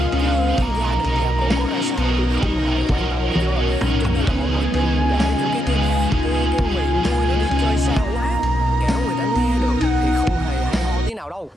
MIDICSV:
0, 0, Header, 1, 8, 480
1, 0, Start_track
1, 0, Tempo, 923077
1, 303, Time_signature, 4, 2, 24, 8
1, 5768, End_track
2, 0, Start_track
2, 0, Title_t, "Soft synth lead"
2, 0, Program_c, 0, 80
2, 0, Note_on_c, 0, 77, 94
2, 318, Note_on_c, 0, 82, 118
2, 326, Note_off_c, 0, 77, 0
2, 1271, Note_off_c, 0, 82, 0
2, 2232, Note_on_c, 0, 80, 115
2, 3167, Note_off_c, 0, 80, 0
2, 3195, Note_on_c, 0, 80, 121
2, 4128, Note_off_c, 0, 80, 0
2, 4149, Note_on_c, 0, 82, 127
2, 5106, Note_on_c, 0, 78, 102
2, 5113, Note_off_c, 0, 82, 0
2, 5768, Note_off_c, 0, 78, 0
2, 5768, End_track
3, 0, Start_track
3, 0, Title_t, "Vibraphone"
3, 0, Program_c, 1, 11
3, 0, Note_on_c, 1, 70, 53
3, 526, Note_off_c, 1, 70, 0
3, 1746, Note_on_c, 1, 70, 57
3, 1892, Note_on_c, 1, 73, 49
3, 2443, Note_off_c, 1, 70, 0
3, 2577, Note_off_c, 1, 73, 0
3, 2704, Note_on_c, 1, 68, 47
3, 3188, Note_on_c, 1, 65, 78
3, 3987, Note_off_c, 1, 68, 0
3, 4364, Note_off_c, 1, 65, 0
3, 5768, End_track
4, 0, Start_track
4, 0, Title_t, "Overdriven electric guitar"
4, 0, Program_c, 2, 29
4, 0, Note_on_c, 2, 49, 80
4, 0, Note_on_c, 2, 53, 86
4, 0, Note_on_c, 2, 56, 87
4, 0, Note_on_c, 2, 59, 97
4, 0, Note_on_c, 2, 63, 90
4, 56, Note_off_c, 2, 63, 0
4, 57, Note_on_c, 2, 68, 58
4, 60, Note_off_c, 2, 49, 0
4, 62, Note_off_c, 2, 53, 0
4, 63, Note_off_c, 2, 56, 0
4, 63, Note_off_c, 2, 59, 0
4, 63, Note_on_c, 2, 63, 54
4, 69, Note_on_c, 2, 59, 52
4, 75, Note_on_c, 2, 56, 44
4, 290, Note_off_c, 2, 59, 0
4, 294, Note_off_c, 2, 56, 0
4, 295, Note_off_c, 2, 63, 0
4, 296, Note_on_c, 2, 59, 75
4, 300, Note_off_c, 2, 68, 0
4, 302, Note_on_c, 2, 63, 83
4, 307, Note_on_c, 2, 66, 86
4, 311, Note_on_c, 2, 70, 101
4, 533, Note_off_c, 2, 70, 0
4, 539, Note_off_c, 2, 59, 0
4, 539, Note_on_c, 2, 70, 50
4, 542, Note_off_c, 2, 63, 0
4, 543, Note_off_c, 2, 66, 0
4, 550, Note_on_c, 2, 66, 45
4, 559, Note_on_c, 2, 63, 42
4, 777, Note_off_c, 2, 63, 0
4, 780, Note_on_c, 2, 59, 73
4, 781, Note_off_c, 2, 70, 0
4, 783, Note_off_c, 2, 66, 0
4, 783, Note_on_c, 2, 63, 77
4, 789, Note_on_c, 2, 66, 97
4, 792, Note_on_c, 2, 70, 88
4, 1011, Note_off_c, 2, 70, 0
4, 1017, Note_on_c, 2, 70, 60
4, 1021, Note_off_c, 2, 59, 0
4, 1021, Note_off_c, 2, 66, 0
4, 1023, Note_off_c, 2, 63, 0
4, 1028, Note_on_c, 2, 66, 56
4, 1035, Note_on_c, 2, 63, 44
4, 1254, Note_off_c, 2, 63, 0
4, 1254, Note_on_c, 2, 59, 60
4, 1260, Note_off_c, 2, 70, 0
4, 1261, Note_off_c, 2, 66, 0
4, 1261, Note_on_c, 2, 63, 61
4, 1267, Note_on_c, 2, 66, 66
4, 1275, Note_on_c, 2, 70, 79
4, 1489, Note_off_c, 2, 70, 0
4, 1496, Note_on_c, 2, 70, 71
4, 1498, Note_off_c, 2, 59, 0
4, 1500, Note_off_c, 2, 66, 0
4, 1502, Note_off_c, 2, 63, 0
4, 1506, Note_on_c, 2, 66, 51
4, 1515, Note_on_c, 2, 63, 44
4, 1739, Note_off_c, 2, 63, 0
4, 1739, Note_off_c, 2, 70, 0
4, 1740, Note_on_c, 2, 59, 90
4, 1743, Note_off_c, 2, 66, 0
4, 1745, Note_on_c, 2, 63, 99
4, 1749, Note_on_c, 2, 66, 111
4, 1753, Note_on_c, 2, 70, 91
4, 1972, Note_off_c, 2, 70, 0
4, 1978, Note_on_c, 2, 70, 66
4, 1981, Note_off_c, 2, 59, 0
4, 1983, Note_off_c, 2, 66, 0
4, 1984, Note_off_c, 2, 63, 0
4, 1989, Note_on_c, 2, 66, 56
4, 1997, Note_on_c, 2, 63, 56
4, 2221, Note_off_c, 2, 70, 0
4, 2221, Note_on_c, 2, 49, 88
4, 2223, Note_on_c, 2, 53, 79
4, 2226, Note_off_c, 2, 63, 0
4, 2226, Note_off_c, 2, 66, 0
4, 2226, Note_on_c, 2, 56, 91
4, 2229, Note_on_c, 2, 59, 86
4, 2232, Note_on_c, 2, 63, 97
4, 2234, Note_on_c, 2, 68, 85
4, 2454, Note_off_c, 2, 68, 0
4, 2460, Note_on_c, 2, 68, 52
4, 2462, Note_off_c, 2, 49, 0
4, 2462, Note_off_c, 2, 63, 0
4, 2463, Note_off_c, 2, 53, 0
4, 2464, Note_off_c, 2, 56, 0
4, 2466, Note_off_c, 2, 59, 0
4, 2468, Note_on_c, 2, 63, 48
4, 2472, Note_on_c, 2, 59, 49
4, 2479, Note_on_c, 2, 56, 45
4, 2698, Note_on_c, 2, 49, 86
4, 2700, Note_off_c, 2, 56, 0
4, 2701, Note_off_c, 2, 59, 0
4, 2702, Note_off_c, 2, 68, 0
4, 2703, Note_off_c, 2, 63, 0
4, 2703, Note_on_c, 2, 53, 81
4, 2706, Note_on_c, 2, 56, 96
4, 2707, Note_on_c, 2, 59, 79
4, 2709, Note_on_c, 2, 63, 84
4, 2712, Note_on_c, 2, 68, 89
4, 2931, Note_off_c, 2, 68, 0
4, 2938, Note_on_c, 2, 68, 59
4, 2939, Note_off_c, 2, 63, 0
4, 2941, Note_off_c, 2, 49, 0
4, 2943, Note_off_c, 2, 53, 0
4, 2944, Note_off_c, 2, 56, 0
4, 2945, Note_off_c, 2, 59, 0
4, 2946, Note_on_c, 2, 63, 62
4, 2952, Note_on_c, 2, 59, 51
4, 2957, Note_on_c, 2, 56, 50
4, 3171, Note_off_c, 2, 56, 0
4, 3177, Note_on_c, 2, 56, 50
4, 3179, Note_off_c, 2, 59, 0
4, 3180, Note_off_c, 2, 68, 0
4, 3184, Note_off_c, 2, 63, 0
4, 3186, Note_on_c, 2, 59, 66
4, 3192, Note_on_c, 2, 63, 61
4, 3197, Note_on_c, 2, 68, 55
4, 3414, Note_off_c, 2, 68, 0
4, 3420, Note_off_c, 2, 56, 0
4, 3420, Note_on_c, 2, 68, 58
4, 3421, Note_off_c, 2, 63, 0
4, 3424, Note_off_c, 2, 59, 0
4, 3427, Note_on_c, 2, 63, 50
4, 3434, Note_on_c, 2, 59, 52
4, 3438, Note_on_c, 2, 56, 45
4, 3656, Note_on_c, 2, 49, 88
4, 3657, Note_off_c, 2, 56, 0
4, 3659, Note_off_c, 2, 59, 0
4, 3660, Note_on_c, 2, 53, 93
4, 3661, Note_off_c, 2, 68, 0
4, 3663, Note_off_c, 2, 63, 0
4, 3664, Note_on_c, 2, 56, 81
4, 3666, Note_on_c, 2, 59, 89
4, 3669, Note_on_c, 2, 63, 81
4, 3670, Note_on_c, 2, 68, 90
4, 3890, Note_off_c, 2, 68, 0
4, 3897, Note_on_c, 2, 68, 57
4, 3899, Note_off_c, 2, 49, 0
4, 3900, Note_off_c, 2, 63, 0
4, 3901, Note_off_c, 2, 53, 0
4, 3903, Note_off_c, 2, 56, 0
4, 3904, Note_off_c, 2, 59, 0
4, 3906, Note_on_c, 2, 63, 59
4, 3910, Note_on_c, 2, 59, 57
4, 3915, Note_on_c, 2, 56, 50
4, 4140, Note_off_c, 2, 68, 0
4, 4144, Note_off_c, 2, 63, 0
4, 4146, Note_off_c, 2, 59, 0
4, 4149, Note_off_c, 2, 56, 0
4, 5768, End_track
5, 0, Start_track
5, 0, Title_t, "Clean electric guitar"
5, 0, Program_c, 3, 27
5, 0, Note_on_c, 3, 65, 91
5, 63, Note_off_c, 3, 65, 0
5, 63, Note_on_c, 3, 61, 78
5, 303, Note_off_c, 3, 61, 0
5, 305, Note_on_c, 3, 58, 84
5, 784, Note_off_c, 3, 58, 0
5, 786, Note_on_c, 3, 61, 88
5, 1024, Note_off_c, 3, 61, 0
5, 1027, Note_on_c, 3, 59, 75
5, 1263, Note_off_c, 3, 59, 0
5, 1266, Note_on_c, 3, 63, 85
5, 1504, Note_off_c, 3, 63, 0
5, 1506, Note_on_c, 3, 66, 72
5, 1736, Note_off_c, 3, 66, 0
5, 1742, Note_on_c, 3, 66, 97
5, 1982, Note_off_c, 3, 66, 0
5, 1983, Note_on_c, 3, 61, 79
5, 2220, Note_off_c, 3, 61, 0
5, 2222, Note_on_c, 3, 59, 78
5, 2698, Note_off_c, 3, 59, 0
5, 2700, Note_on_c, 3, 61, 79
5, 2941, Note_off_c, 3, 61, 0
5, 2946, Note_on_c, 3, 59, 74
5, 3183, Note_off_c, 3, 59, 0
5, 3186, Note_on_c, 3, 63, 94
5, 3424, Note_off_c, 3, 63, 0
5, 3426, Note_on_c, 3, 65, 74
5, 3656, Note_off_c, 3, 65, 0
5, 3662, Note_on_c, 3, 65, 102
5, 3901, Note_on_c, 3, 61, 79
5, 3902, Note_off_c, 3, 65, 0
5, 4141, Note_on_c, 3, 58, 93
5, 4142, Note_off_c, 3, 61, 0
5, 4620, Note_on_c, 3, 61, 81
5, 4622, Note_off_c, 3, 58, 0
5, 4854, Note_off_c, 3, 61, 0
5, 4856, Note_on_c, 3, 59, 76
5, 5098, Note_off_c, 3, 59, 0
5, 5100, Note_on_c, 3, 63, 89
5, 5340, Note_on_c, 3, 66, 77
5, 5341, Note_off_c, 3, 63, 0
5, 5574, Note_off_c, 3, 66, 0
5, 5580, Note_on_c, 3, 66, 91
5, 5768, Note_off_c, 3, 66, 0
5, 5768, End_track
6, 0, Start_track
6, 0, Title_t, "String machine"
6, 0, Program_c, 4, 50
6, 0, Note_on_c, 4, 47, 69
6, 0, Note_on_c, 4, 49, 78
6, 0, Note_on_c, 4, 56, 65
6, 0, Note_on_c, 4, 63, 80
6, 0, Note_on_c, 4, 65, 80
6, 285, Note_off_c, 4, 49, 0
6, 285, Note_off_c, 4, 56, 0
6, 285, Note_off_c, 4, 63, 0
6, 285, Note_off_c, 4, 65, 0
6, 302, Note_on_c, 4, 70, 84
6, 306, Note_on_c, 4, 63, 78
6, 1244, Note_off_c, 4, 47, 0
6, 1263, Note_on_c, 4, 61, 72
6, 2203, Note_off_c, 4, 70, 0
6, 2213, Note_off_c, 4, 61, 0
6, 2216, Note_on_c, 4, 49, 78
6, 2217, Note_on_c, 4, 56, 67
6, 2218, Note_on_c, 4, 65, 86
6, 2219, Note_on_c, 4, 47, 70
6, 4120, Note_off_c, 4, 49, 0
6, 4120, Note_off_c, 4, 56, 0
6, 4121, Note_off_c, 4, 65, 0
6, 4139, Note_on_c, 4, 70, 74
6, 5768, Note_off_c, 4, 47, 0
6, 5768, Note_off_c, 4, 63, 0
6, 5768, Note_off_c, 4, 70, 0
6, 5768, End_track
7, 0, Start_track
7, 0, Title_t, "Sub bass"
7, 0, Program_c, 5, 38
7, 65, Note_on_c, 5, 37, 98
7, 275, Note_off_c, 5, 37, 0
7, 301, Note_on_c, 5, 35, 114
7, 513, Note_off_c, 5, 35, 0
7, 545, Note_on_c, 5, 35, 93
7, 861, Note_off_c, 5, 35, 0
7, 1026, Note_on_c, 5, 35, 109
7, 1236, Note_off_c, 5, 35, 0
7, 1264, Note_on_c, 5, 35, 104
7, 1474, Note_off_c, 5, 35, 0
7, 1504, Note_on_c, 5, 35, 90
7, 1715, Note_off_c, 5, 35, 0
7, 1747, Note_on_c, 5, 35, 108
7, 1956, Note_off_c, 5, 35, 0
7, 1987, Note_on_c, 5, 35, 104
7, 2196, Note_off_c, 5, 35, 0
7, 2221, Note_on_c, 5, 37, 92
7, 2433, Note_off_c, 5, 37, 0
7, 2464, Note_on_c, 5, 37, 99
7, 2780, Note_off_c, 5, 37, 0
7, 2944, Note_on_c, 5, 37, 100
7, 3155, Note_off_c, 5, 37, 0
7, 3184, Note_on_c, 5, 37, 107
7, 3394, Note_off_c, 5, 37, 0
7, 3425, Note_on_c, 5, 37, 93
7, 3635, Note_off_c, 5, 37, 0
7, 3665, Note_on_c, 5, 37, 112
7, 3875, Note_off_c, 5, 37, 0
7, 3904, Note_on_c, 5, 37, 103
7, 4115, Note_off_c, 5, 37, 0
7, 4141, Note_on_c, 5, 35, 101
7, 4353, Note_off_c, 5, 35, 0
7, 4381, Note_on_c, 5, 35, 104
7, 4698, Note_off_c, 5, 35, 0
7, 4863, Note_on_c, 5, 35, 98
7, 5074, Note_off_c, 5, 35, 0
7, 5101, Note_on_c, 5, 35, 105
7, 5313, Note_off_c, 5, 35, 0
7, 5344, Note_on_c, 5, 35, 95
7, 5555, Note_off_c, 5, 35, 0
7, 5579, Note_on_c, 5, 35, 105
7, 5768, Note_off_c, 5, 35, 0
7, 5768, End_track
8, 0, Start_track
8, 0, Title_t, "Drums"
8, 63, Note_on_c, 9, 51, 43
8, 115, Note_off_c, 9, 51, 0
8, 300, Note_on_c, 9, 51, 62
8, 301, Note_on_c, 9, 36, 99
8, 352, Note_off_c, 9, 51, 0
8, 353, Note_off_c, 9, 36, 0
8, 542, Note_on_c, 9, 51, 42
8, 594, Note_off_c, 9, 51, 0
8, 781, Note_on_c, 9, 38, 126
8, 781, Note_on_c, 9, 51, 63
8, 783, Note_on_c, 9, 54, 64
8, 833, Note_off_c, 9, 38, 0
8, 833, Note_off_c, 9, 51, 0
8, 835, Note_off_c, 9, 54, 0
8, 1026, Note_on_c, 9, 51, 45
8, 1078, Note_off_c, 9, 51, 0
8, 1261, Note_on_c, 9, 51, 49
8, 1262, Note_on_c, 9, 36, 87
8, 1313, Note_off_c, 9, 51, 0
8, 1314, Note_off_c, 9, 36, 0
8, 1500, Note_on_c, 9, 51, 45
8, 1504, Note_on_c, 9, 36, 108
8, 1552, Note_off_c, 9, 51, 0
8, 1556, Note_off_c, 9, 36, 0
8, 1742, Note_on_c, 9, 48, 65
8, 1794, Note_off_c, 9, 48, 0
8, 1981, Note_on_c, 9, 45, 92
8, 2033, Note_off_c, 9, 45, 0
8, 2104, Note_on_c, 9, 43, 97
8, 2156, Note_off_c, 9, 43, 0
8, 2220, Note_on_c, 9, 51, 60
8, 2222, Note_on_c, 9, 36, 106
8, 2272, Note_off_c, 9, 51, 0
8, 2274, Note_off_c, 9, 36, 0
8, 2463, Note_on_c, 9, 51, 45
8, 2515, Note_off_c, 9, 51, 0
8, 2703, Note_on_c, 9, 38, 120
8, 2703, Note_on_c, 9, 51, 64
8, 2704, Note_on_c, 9, 54, 69
8, 2755, Note_off_c, 9, 38, 0
8, 2755, Note_off_c, 9, 51, 0
8, 2756, Note_off_c, 9, 54, 0
8, 2945, Note_on_c, 9, 51, 42
8, 2997, Note_off_c, 9, 51, 0
8, 3182, Note_on_c, 9, 36, 85
8, 3182, Note_on_c, 9, 51, 58
8, 3234, Note_off_c, 9, 36, 0
8, 3234, Note_off_c, 9, 51, 0
8, 3422, Note_on_c, 9, 51, 43
8, 3425, Note_on_c, 9, 36, 105
8, 3474, Note_off_c, 9, 51, 0
8, 3477, Note_off_c, 9, 36, 0
8, 3664, Note_on_c, 9, 51, 62
8, 3664, Note_on_c, 9, 54, 76
8, 3665, Note_on_c, 9, 38, 117
8, 3716, Note_off_c, 9, 51, 0
8, 3716, Note_off_c, 9, 54, 0
8, 3717, Note_off_c, 9, 38, 0
8, 3905, Note_on_c, 9, 51, 47
8, 3957, Note_off_c, 9, 51, 0
8, 4141, Note_on_c, 9, 51, 61
8, 4142, Note_on_c, 9, 36, 100
8, 4193, Note_off_c, 9, 51, 0
8, 4194, Note_off_c, 9, 36, 0
8, 4383, Note_on_c, 9, 51, 41
8, 4435, Note_off_c, 9, 51, 0
8, 4619, Note_on_c, 9, 38, 127
8, 4619, Note_on_c, 9, 51, 62
8, 4621, Note_on_c, 9, 54, 69
8, 4671, Note_off_c, 9, 38, 0
8, 4671, Note_off_c, 9, 51, 0
8, 4673, Note_off_c, 9, 54, 0
8, 4863, Note_on_c, 9, 51, 39
8, 4915, Note_off_c, 9, 51, 0
8, 5100, Note_on_c, 9, 51, 58
8, 5152, Note_off_c, 9, 51, 0
8, 5338, Note_on_c, 9, 51, 43
8, 5342, Note_on_c, 9, 36, 101
8, 5390, Note_off_c, 9, 51, 0
8, 5394, Note_off_c, 9, 36, 0
8, 5580, Note_on_c, 9, 54, 71
8, 5581, Note_on_c, 9, 38, 127
8, 5581, Note_on_c, 9, 51, 57
8, 5632, Note_off_c, 9, 54, 0
8, 5633, Note_off_c, 9, 38, 0
8, 5633, Note_off_c, 9, 51, 0
8, 5768, End_track
0, 0, End_of_file